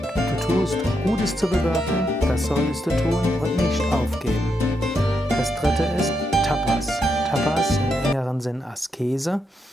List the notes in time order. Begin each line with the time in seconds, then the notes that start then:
0.02 C5 E5
0.14 A1 D3 F3 C4 D4 A4 D5 F5
0.35 A4 D5
0.49 D3 F3 C4 D4 A4
0.69 C4 D4 A4 C5
0.83 G1 D3 F3 A#3 D4 G4 A#4 D5
1.03 G4
1.07 C5
1.18 D3 F3 A#3 D4 G4
1.37 A#4
1.42 D5
1.52 D2 D3 F3 A#3 D4 G4 D5 F5
1.72 A#4 E5
1.86 D3 F3 A#3 D4 G4
2.07 A#3 D4 G4
2.20 D2 D3 F3 C4 D4 A4 D5
2.42 A4 C5
2.56 D3 F3 C4 D4 A4
2.88 A1 D3 F3 C4 D4 A4 C5 E5
3.09 A4 D5
3.23 D3 F3 C4 D4 A4
3.44 C4 D4 A4 C5
3.57 D2 D3 F3 C4 D4 A4 D5
3.77 A4 C5
3.90 D3 F3 C4 D4 A4 C5
4.11 A#4 D5
4.26 A1 D3 F3 C4 D4 A4 C5
4.60 D3 F3 C4 D4 A4
4.79 C4 D4 A4 C5
4.94 G1 D3 F3 A#3 D4 G4 A#4 D5
5.28 D3 F3 A#3 D4 G4 D5 F5
5.62 D2 D3 F3 A#3 D4 G4 D5 G5
5.97 D3 F3 A#3 D4 G4 D5 F5
6.19 A#3 D4 G4
6.32 G1 D3 F3 A#3 D4 G4 D5 G5
6.66 D3 F3 A#3 D4 G4 D5 G5
6.88 D5 F5
7.01 D2 D3 F3 A#3 D4 G4 D5 G5
7.35 D3 F3 A#3 D4 G4 D5 F5
7.56 A#3 D4 G4 D5 G5
7.70 G1 D3 F3 A#3 D4 G4
7.90 C5 E5
8.03 D3 F3 A#3 D4 G4 A#4 D5